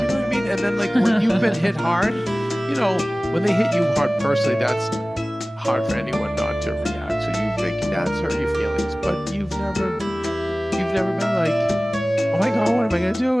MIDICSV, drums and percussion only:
0, 0, Header, 1, 2, 480
1, 0, Start_track
1, 0, Key_signature, -1, "minor"
1, 0, Tempo, 483481
1, 571, Time_signature, 4, 2, 24, 8
1, 13223, End_track
2, 0, Start_track
2, 0, Title_t, "Drums"
2, 89, Note_on_c, 9, 60, 63
2, 89, Note_on_c, 9, 61, 75
2, 89, Note_on_c, 9, 63, 75
2, 94, Note_on_c, 9, 70, 67
2, 188, Note_off_c, 9, 60, 0
2, 188, Note_off_c, 9, 61, 0
2, 188, Note_off_c, 9, 63, 0
2, 193, Note_off_c, 9, 70, 0
2, 327, Note_on_c, 9, 63, 77
2, 329, Note_on_c, 9, 60, 30
2, 338, Note_on_c, 9, 70, 26
2, 426, Note_off_c, 9, 63, 0
2, 428, Note_off_c, 9, 60, 0
2, 437, Note_off_c, 9, 70, 0
2, 563, Note_on_c, 9, 63, 32
2, 572, Note_on_c, 9, 60, 60
2, 572, Note_on_c, 9, 70, 66
2, 573, Note_on_c, 9, 75, 57
2, 662, Note_off_c, 9, 63, 0
2, 671, Note_off_c, 9, 60, 0
2, 671, Note_off_c, 9, 70, 0
2, 672, Note_off_c, 9, 75, 0
2, 807, Note_on_c, 9, 63, 31
2, 815, Note_on_c, 9, 60, 31
2, 815, Note_on_c, 9, 70, 55
2, 906, Note_off_c, 9, 63, 0
2, 914, Note_off_c, 9, 60, 0
2, 914, Note_off_c, 9, 70, 0
2, 1047, Note_on_c, 9, 63, 87
2, 1050, Note_on_c, 9, 70, 61
2, 1055, Note_on_c, 9, 60, 53
2, 1146, Note_off_c, 9, 63, 0
2, 1150, Note_off_c, 9, 70, 0
2, 1154, Note_off_c, 9, 60, 0
2, 1289, Note_on_c, 9, 70, 26
2, 1290, Note_on_c, 9, 63, 30
2, 1294, Note_on_c, 9, 75, 56
2, 1389, Note_off_c, 9, 70, 0
2, 1390, Note_off_c, 9, 63, 0
2, 1393, Note_off_c, 9, 75, 0
2, 1527, Note_on_c, 9, 70, 59
2, 1530, Note_on_c, 9, 63, 30
2, 1531, Note_on_c, 9, 60, 62
2, 1627, Note_off_c, 9, 70, 0
2, 1629, Note_off_c, 9, 63, 0
2, 1631, Note_off_c, 9, 60, 0
2, 1770, Note_on_c, 9, 60, 29
2, 1771, Note_on_c, 9, 63, 29
2, 1870, Note_off_c, 9, 60, 0
2, 1871, Note_off_c, 9, 63, 0
2, 2006, Note_on_c, 9, 70, 64
2, 2009, Note_on_c, 9, 75, 58
2, 2011, Note_on_c, 9, 63, 78
2, 2013, Note_on_c, 9, 60, 59
2, 2013, Note_on_c, 9, 61, 73
2, 2106, Note_off_c, 9, 70, 0
2, 2108, Note_off_c, 9, 75, 0
2, 2111, Note_off_c, 9, 63, 0
2, 2112, Note_off_c, 9, 60, 0
2, 2112, Note_off_c, 9, 61, 0
2, 2243, Note_on_c, 9, 70, 27
2, 2252, Note_on_c, 9, 63, 78
2, 2253, Note_on_c, 9, 60, 31
2, 2343, Note_off_c, 9, 70, 0
2, 2352, Note_off_c, 9, 60, 0
2, 2352, Note_off_c, 9, 63, 0
2, 2484, Note_on_c, 9, 70, 65
2, 2491, Note_on_c, 9, 63, 31
2, 2494, Note_on_c, 9, 60, 61
2, 2583, Note_off_c, 9, 70, 0
2, 2590, Note_off_c, 9, 63, 0
2, 2593, Note_off_c, 9, 60, 0
2, 2727, Note_on_c, 9, 70, 55
2, 2728, Note_on_c, 9, 63, 32
2, 2737, Note_on_c, 9, 60, 31
2, 2826, Note_off_c, 9, 70, 0
2, 2827, Note_off_c, 9, 63, 0
2, 2837, Note_off_c, 9, 60, 0
2, 2965, Note_on_c, 9, 63, 80
2, 2968, Note_on_c, 9, 70, 62
2, 2973, Note_on_c, 9, 75, 58
2, 2976, Note_on_c, 9, 60, 52
2, 3065, Note_off_c, 9, 63, 0
2, 3067, Note_off_c, 9, 70, 0
2, 3072, Note_off_c, 9, 75, 0
2, 3075, Note_off_c, 9, 60, 0
2, 3209, Note_on_c, 9, 70, 27
2, 3216, Note_on_c, 9, 60, 32
2, 3309, Note_off_c, 9, 70, 0
2, 3315, Note_off_c, 9, 60, 0
2, 3442, Note_on_c, 9, 70, 62
2, 3449, Note_on_c, 9, 63, 30
2, 3456, Note_on_c, 9, 60, 67
2, 3542, Note_off_c, 9, 70, 0
2, 3548, Note_off_c, 9, 63, 0
2, 3555, Note_off_c, 9, 60, 0
2, 3689, Note_on_c, 9, 70, 55
2, 3691, Note_on_c, 9, 63, 28
2, 3692, Note_on_c, 9, 75, 57
2, 3788, Note_off_c, 9, 70, 0
2, 3790, Note_off_c, 9, 63, 0
2, 3791, Note_off_c, 9, 75, 0
2, 3929, Note_on_c, 9, 70, 68
2, 3930, Note_on_c, 9, 63, 72
2, 3935, Note_on_c, 9, 60, 62
2, 3935, Note_on_c, 9, 61, 72
2, 4028, Note_off_c, 9, 70, 0
2, 4029, Note_off_c, 9, 63, 0
2, 4034, Note_off_c, 9, 60, 0
2, 4034, Note_off_c, 9, 61, 0
2, 4163, Note_on_c, 9, 63, 73
2, 4165, Note_on_c, 9, 70, 26
2, 4172, Note_on_c, 9, 60, 33
2, 4262, Note_off_c, 9, 63, 0
2, 4265, Note_off_c, 9, 70, 0
2, 4272, Note_off_c, 9, 60, 0
2, 4406, Note_on_c, 9, 70, 68
2, 4409, Note_on_c, 9, 63, 31
2, 4410, Note_on_c, 9, 60, 62
2, 4414, Note_on_c, 9, 75, 59
2, 4505, Note_off_c, 9, 70, 0
2, 4508, Note_off_c, 9, 63, 0
2, 4509, Note_off_c, 9, 60, 0
2, 4514, Note_off_c, 9, 75, 0
2, 4645, Note_on_c, 9, 70, 55
2, 4650, Note_on_c, 9, 60, 29
2, 4650, Note_on_c, 9, 63, 31
2, 4745, Note_off_c, 9, 70, 0
2, 4749, Note_off_c, 9, 63, 0
2, 4750, Note_off_c, 9, 60, 0
2, 4887, Note_on_c, 9, 63, 89
2, 4887, Note_on_c, 9, 70, 66
2, 4890, Note_on_c, 9, 60, 51
2, 4987, Note_off_c, 9, 63, 0
2, 4987, Note_off_c, 9, 70, 0
2, 4989, Note_off_c, 9, 60, 0
2, 5129, Note_on_c, 9, 63, 30
2, 5129, Note_on_c, 9, 70, 26
2, 5134, Note_on_c, 9, 75, 56
2, 5228, Note_off_c, 9, 63, 0
2, 5228, Note_off_c, 9, 70, 0
2, 5234, Note_off_c, 9, 75, 0
2, 5366, Note_on_c, 9, 63, 31
2, 5368, Note_on_c, 9, 60, 63
2, 5371, Note_on_c, 9, 70, 59
2, 5465, Note_off_c, 9, 63, 0
2, 5467, Note_off_c, 9, 60, 0
2, 5470, Note_off_c, 9, 70, 0
2, 5603, Note_on_c, 9, 60, 30
2, 5607, Note_on_c, 9, 63, 29
2, 5613, Note_on_c, 9, 70, 54
2, 5703, Note_off_c, 9, 60, 0
2, 5706, Note_off_c, 9, 63, 0
2, 5713, Note_off_c, 9, 70, 0
2, 5844, Note_on_c, 9, 60, 83
2, 5848, Note_on_c, 9, 63, 72
2, 5851, Note_on_c, 9, 70, 65
2, 5852, Note_on_c, 9, 75, 59
2, 5943, Note_off_c, 9, 60, 0
2, 5947, Note_off_c, 9, 63, 0
2, 5950, Note_off_c, 9, 70, 0
2, 5951, Note_off_c, 9, 75, 0
2, 6084, Note_on_c, 9, 61, 90
2, 6090, Note_on_c, 9, 70, 26
2, 6091, Note_on_c, 9, 63, 77
2, 6183, Note_off_c, 9, 61, 0
2, 6189, Note_off_c, 9, 70, 0
2, 6191, Note_off_c, 9, 63, 0
2, 6326, Note_on_c, 9, 60, 63
2, 6330, Note_on_c, 9, 70, 66
2, 6332, Note_on_c, 9, 63, 33
2, 6425, Note_off_c, 9, 60, 0
2, 6429, Note_off_c, 9, 70, 0
2, 6432, Note_off_c, 9, 63, 0
2, 6565, Note_on_c, 9, 60, 31
2, 6568, Note_on_c, 9, 70, 53
2, 6571, Note_on_c, 9, 63, 31
2, 6665, Note_off_c, 9, 60, 0
2, 6667, Note_off_c, 9, 70, 0
2, 6671, Note_off_c, 9, 63, 0
2, 6805, Note_on_c, 9, 60, 52
2, 6808, Note_on_c, 9, 63, 84
2, 6811, Note_on_c, 9, 70, 63
2, 6811, Note_on_c, 9, 75, 59
2, 6904, Note_off_c, 9, 60, 0
2, 6907, Note_off_c, 9, 63, 0
2, 6910, Note_off_c, 9, 70, 0
2, 6910, Note_off_c, 9, 75, 0
2, 7047, Note_on_c, 9, 60, 32
2, 7049, Note_on_c, 9, 70, 25
2, 7146, Note_off_c, 9, 60, 0
2, 7148, Note_off_c, 9, 70, 0
2, 7285, Note_on_c, 9, 60, 63
2, 7286, Note_on_c, 9, 70, 64
2, 7291, Note_on_c, 9, 63, 32
2, 7384, Note_off_c, 9, 60, 0
2, 7386, Note_off_c, 9, 70, 0
2, 7390, Note_off_c, 9, 63, 0
2, 7525, Note_on_c, 9, 63, 28
2, 7528, Note_on_c, 9, 70, 54
2, 7529, Note_on_c, 9, 75, 60
2, 7624, Note_off_c, 9, 63, 0
2, 7627, Note_off_c, 9, 70, 0
2, 7629, Note_off_c, 9, 75, 0
2, 7762, Note_on_c, 9, 60, 62
2, 7762, Note_on_c, 9, 61, 75
2, 7762, Note_on_c, 9, 63, 69
2, 7765, Note_on_c, 9, 70, 69
2, 7862, Note_off_c, 9, 60, 0
2, 7862, Note_off_c, 9, 61, 0
2, 7862, Note_off_c, 9, 63, 0
2, 7864, Note_off_c, 9, 70, 0
2, 8001, Note_on_c, 9, 70, 26
2, 8005, Note_on_c, 9, 60, 31
2, 8005, Note_on_c, 9, 63, 70
2, 8101, Note_off_c, 9, 70, 0
2, 8104, Note_off_c, 9, 63, 0
2, 8105, Note_off_c, 9, 60, 0
2, 8238, Note_on_c, 9, 60, 64
2, 8244, Note_on_c, 9, 63, 32
2, 8246, Note_on_c, 9, 70, 67
2, 8248, Note_on_c, 9, 75, 62
2, 8338, Note_off_c, 9, 60, 0
2, 8344, Note_off_c, 9, 63, 0
2, 8345, Note_off_c, 9, 70, 0
2, 8347, Note_off_c, 9, 75, 0
2, 8479, Note_on_c, 9, 60, 31
2, 8486, Note_on_c, 9, 63, 32
2, 8579, Note_off_c, 9, 60, 0
2, 8585, Note_off_c, 9, 63, 0
2, 8721, Note_on_c, 9, 60, 53
2, 8723, Note_on_c, 9, 70, 64
2, 8724, Note_on_c, 9, 63, 84
2, 8821, Note_off_c, 9, 60, 0
2, 8823, Note_off_c, 9, 63, 0
2, 8823, Note_off_c, 9, 70, 0
2, 8964, Note_on_c, 9, 63, 29
2, 8966, Note_on_c, 9, 70, 25
2, 8967, Note_on_c, 9, 75, 59
2, 9063, Note_off_c, 9, 63, 0
2, 9066, Note_off_c, 9, 70, 0
2, 9067, Note_off_c, 9, 75, 0
2, 9201, Note_on_c, 9, 60, 66
2, 9202, Note_on_c, 9, 70, 64
2, 9205, Note_on_c, 9, 63, 31
2, 9300, Note_off_c, 9, 60, 0
2, 9301, Note_off_c, 9, 70, 0
2, 9304, Note_off_c, 9, 63, 0
2, 9440, Note_on_c, 9, 60, 31
2, 9442, Note_on_c, 9, 70, 57
2, 9449, Note_on_c, 9, 63, 28
2, 9539, Note_off_c, 9, 60, 0
2, 9541, Note_off_c, 9, 70, 0
2, 9549, Note_off_c, 9, 63, 0
2, 9681, Note_on_c, 9, 70, 66
2, 9686, Note_on_c, 9, 63, 73
2, 9688, Note_on_c, 9, 75, 62
2, 9689, Note_on_c, 9, 60, 64
2, 9689, Note_on_c, 9, 61, 78
2, 9780, Note_off_c, 9, 70, 0
2, 9786, Note_off_c, 9, 63, 0
2, 9788, Note_off_c, 9, 60, 0
2, 9788, Note_off_c, 9, 61, 0
2, 9788, Note_off_c, 9, 75, 0
2, 9924, Note_on_c, 9, 63, 71
2, 9925, Note_on_c, 9, 70, 26
2, 9930, Note_on_c, 9, 60, 33
2, 10023, Note_off_c, 9, 63, 0
2, 10024, Note_off_c, 9, 70, 0
2, 10030, Note_off_c, 9, 60, 0
2, 10163, Note_on_c, 9, 70, 69
2, 10169, Note_on_c, 9, 63, 31
2, 10171, Note_on_c, 9, 60, 65
2, 10262, Note_off_c, 9, 70, 0
2, 10268, Note_off_c, 9, 63, 0
2, 10271, Note_off_c, 9, 60, 0
2, 10411, Note_on_c, 9, 63, 32
2, 10415, Note_on_c, 9, 60, 32
2, 10511, Note_off_c, 9, 63, 0
2, 10514, Note_off_c, 9, 60, 0
2, 10645, Note_on_c, 9, 63, 88
2, 10647, Note_on_c, 9, 70, 66
2, 10650, Note_on_c, 9, 75, 59
2, 10652, Note_on_c, 9, 60, 55
2, 10744, Note_off_c, 9, 63, 0
2, 10747, Note_off_c, 9, 70, 0
2, 10749, Note_off_c, 9, 75, 0
2, 10751, Note_off_c, 9, 60, 0
2, 10886, Note_on_c, 9, 70, 28
2, 10896, Note_on_c, 9, 60, 31
2, 10985, Note_off_c, 9, 70, 0
2, 10995, Note_off_c, 9, 60, 0
2, 11121, Note_on_c, 9, 70, 64
2, 11130, Note_on_c, 9, 63, 32
2, 11133, Note_on_c, 9, 60, 68
2, 11220, Note_off_c, 9, 70, 0
2, 11229, Note_off_c, 9, 63, 0
2, 11232, Note_off_c, 9, 60, 0
2, 11365, Note_on_c, 9, 63, 28
2, 11370, Note_on_c, 9, 75, 58
2, 11465, Note_off_c, 9, 63, 0
2, 11470, Note_off_c, 9, 75, 0
2, 11605, Note_on_c, 9, 70, 70
2, 11608, Note_on_c, 9, 63, 76
2, 11613, Note_on_c, 9, 60, 60
2, 11613, Note_on_c, 9, 61, 75
2, 11704, Note_off_c, 9, 70, 0
2, 11707, Note_off_c, 9, 63, 0
2, 11712, Note_off_c, 9, 60, 0
2, 11712, Note_off_c, 9, 61, 0
2, 11848, Note_on_c, 9, 63, 78
2, 11850, Note_on_c, 9, 70, 27
2, 11856, Note_on_c, 9, 60, 32
2, 11947, Note_off_c, 9, 63, 0
2, 11949, Note_off_c, 9, 70, 0
2, 11955, Note_off_c, 9, 60, 0
2, 12088, Note_on_c, 9, 75, 60
2, 12089, Note_on_c, 9, 63, 31
2, 12092, Note_on_c, 9, 60, 66
2, 12094, Note_on_c, 9, 70, 68
2, 12187, Note_off_c, 9, 75, 0
2, 12189, Note_off_c, 9, 63, 0
2, 12191, Note_off_c, 9, 60, 0
2, 12193, Note_off_c, 9, 70, 0
2, 12330, Note_on_c, 9, 63, 33
2, 12332, Note_on_c, 9, 70, 53
2, 12334, Note_on_c, 9, 60, 30
2, 12430, Note_off_c, 9, 63, 0
2, 12432, Note_off_c, 9, 70, 0
2, 12433, Note_off_c, 9, 60, 0
2, 12571, Note_on_c, 9, 70, 67
2, 12575, Note_on_c, 9, 60, 55
2, 12575, Note_on_c, 9, 63, 85
2, 12670, Note_off_c, 9, 70, 0
2, 12674, Note_off_c, 9, 60, 0
2, 12674, Note_off_c, 9, 63, 0
2, 12811, Note_on_c, 9, 75, 61
2, 12812, Note_on_c, 9, 70, 26
2, 12814, Note_on_c, 9, 63, 30
2, 12910, Note_off_c, 9, 75, 0
2, 12911, Note_off_c, 9, 70, 0
2, 12914, Note_off_c, 9, 63, 0
2, 13049, Note_on_c, 9, 70, 63
2, 13052, Note_on_c, 9, 63, 29
2, 13054, Note_on_c, 9, 60, 68
2, 13149, Note_off_c, 9, 70, 0
2, 13151, Note_off_c, 9, 63, 0
2, 13153, Note_off_c, 9, 60, 0
2, 13223, End_track
0, 0, End_of_file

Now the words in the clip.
you know what I mean. And then like when you've been hit hard, you know when they hit you hard personally, that's hard for anyone not to react. So you've that's hurt your feelings, but you've never you've never been like, oh my god, what am I going to do?